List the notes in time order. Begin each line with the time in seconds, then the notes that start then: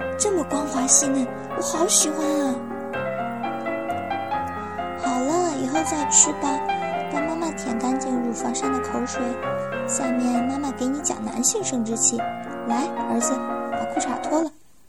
Already playing: F2
0.00 C5
0.26 F3
0.51 G#3 C4 D#5
0.76 G#3 C4 F5
0.89 C#5
1.02 C3 C5
1.27 G#3 C4
1.50 A#1 C#5
1.75 G3 D#5
2.00 C#4 G4
2.21 C#4 G4 C#5
2.47 A#2
2.70 C#4 G4
2.93 C2 C5
3.06 E5
3.18 A#3 F5
3.43 C#4 E4 G5
3.66 C#4 E4 E5
3.88 G2 F5
4.10 C#4 E4 G5
4.31 F2 G#5
4.56 G#3
4.78 C4 F4 F5
5.03 C4 F4 F5
5.29 C3
5.52 C4 F4
5.75 F2 G5
5.86 B5
5.99 G3 A5
6.23 D4 G4 B5
6.45 D4 G4 A5
6.69 F3 G5
6.82 E5
6.93 D4 G4 F5
7.16 E2 E5
7.43 G3
7.66 C4 G4
7.91 C4 G4
8.15 E3
8.39 C4 G4
8.62 F2 G#4
8.89 G#3
9.14 C4 F4 C5
9.43 C2 C#5
9.72 A#3 C5
10.03 C4 E4 E5
10.34 F2 F5
10.67 G#3
10.98 C4 F4
11.29 C4 F4
11.60 C3
11.92 C4 F4
12.19 A#1 F5
12.46 A#3 C#4 F4
12.70 A#3 C#4 F4 G#5
12.96 A#3 C#4 F4 A#5
13.21 A#3 C#4 F4 D#5
13.49 A#3 C#4 F4
13.72 A1 F5
13.96 C4 D#4 F4 F#5
14.24 C4 D#4 F4